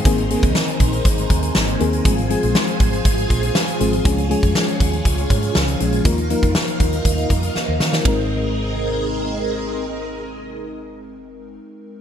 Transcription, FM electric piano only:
\new Staff \with { instrumentName = "FM electric piano" } { \time 4/4 \key aes \major \tempo 4 = 120 << { r1 | r1 | r1 | r2. f''8 bes'8~ |
bes'8 r2. r8 | r1 | } \\ { <ees bes c' aes'>8 <ees bes c' aes'>4~ <ees bes c' aes'>16 r4. r16 <ees bes c' aes'>8 | <f aes c' aes'>8 <f aes c' aes'>4~ <f aes c' aes'>16 r4. r16 <f aes c' aes'>8 | <f aes des' aes'>8 <f aes des' aes'>4~ <f aes des' aes'>16 r4. r16 <f aes des' aes'>8 | <f bes ees' bes'>8 <f bes ees' bes'>4~ <f bes ees' bes'>16 r2 r16 |
<aes c' ees' bes'>1~ | <aes c' ees' bes'>1 | } >> }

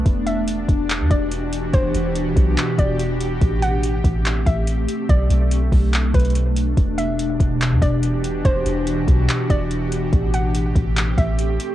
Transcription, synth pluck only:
\new Staff \with { instrumentName = "Synth pluck" } { \time 4/4 \key e \minor \tempo 4 = 143 r8 e''2 d''4. | c''2~ c''8 d''4. | r8 fis''2 e''4. | d''2~ d''8 b'4. |
r8 e''2 d''4. | c''2~ c''8 d''4. | r8 fis''2 e''4. | }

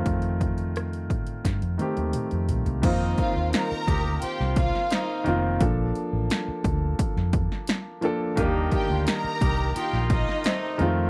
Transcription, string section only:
\new Staff \with { instrumentName = "String section" } { \time 4/4 \key f \mixolydian \tempo 4 = 87 r1 | r8 <f' f''>8 <bes' bes''>4 <g' g''>8 <f' f''>4 r8 | r1 | r8 <g' g''>8 <bes' bes''>4 <g' g''>8 <ees' ees''>4 r8 | }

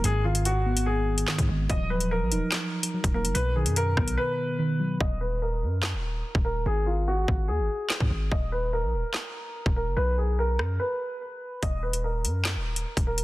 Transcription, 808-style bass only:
\new Staff \with { instrumentName = "808-style bass" } { \clef bass \time 4/4 \key ees \minor \tempo 4 = 145 aes,,2. r16 aes,16 aes,,8 | ees,,4~ ees,,16 bes,,16 ees,,16 r4. ees,,8 ges,,16 | b,,8. fis,8. b,,8 r2 | ees,,4. ges,8. ees,,8. r16 ees,,8. |
aes,,4. aes,,8 ees,16 aes,,16 r8. aes,16 aes,,8 | ees,,4~ ees,,16 bes,,16 ees,,16 r4. ees,,8 ges,,16 | b,,4. fis,8 r2 | ees,,4. ges,8. ees,,8. r16 ees,,8. | }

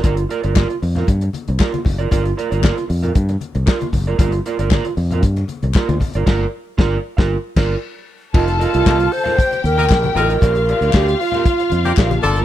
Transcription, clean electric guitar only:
\new Staff \with { instrumentName = "Clean electric guitar" } { \time 4/4 \key g \minor \tempo 4 = 116 <f' bes' d''>16 r16 <f' bes' d''>16 <f' bes' d''>16 <f' bes' d''>16 r8 <f' bes' f''>16 r4 <f' bes' d''>16 r8 <f' bes' d''>16 | <f' bes' d''>16 r16 <f' bes' d''>16 <f' bes' d''>16 <f' bes' d''>16 r8 <f' bes' f''>16 r4 <f' bes' d''>16 r8 <f' bes' d''>16 | <f' bes' d''>16 r16 <f' bes' d''>16 <f' bes' d''>16 <f' bes' d''>16 r8 <f' bes' f''>16 r4 <f' bes' d''>16 r8 <f' bes' d''>16 | <f' bes' d''>8 r8 <f' bes' d''>8 r16 <f' bes' f''>8 r16 <f' bes' d''>8 r4 |
<f' bes' ees''>16 r16 <f' bes' ees''>16 <f' bes' ees''>16 <f' bes' ees''>16 r8 <f' bes' f''>16 r4. <f' bes' ees''>16 <f' bes' ees''>16 | <g' bes' d''>16 r16 <g' bes' d''>16 <g' bes' d''>16 <g' bes' d''>16 r8 <g' bes' f''>16 r4 <g' bes' d''>16 r8 <bes f' a'>16 | }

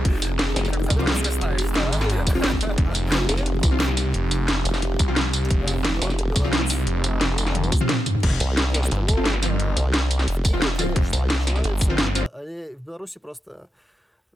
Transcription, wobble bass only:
\new Staff \with { instrumentName = "Wobble bass" } { \clef bass \time 4/4 \key f \minor \tempo 4 = 176 r4. f,,4 r4. | r2 r8 f,,8 aes,,8 f,,8 | r4. f,,4 r4. | r4. f,,4 r4. |
r4. f,,4 r4. | r1 | r8 c,4. r2 | r8 c,4. f,,2 |
r8 c,4. r2 | }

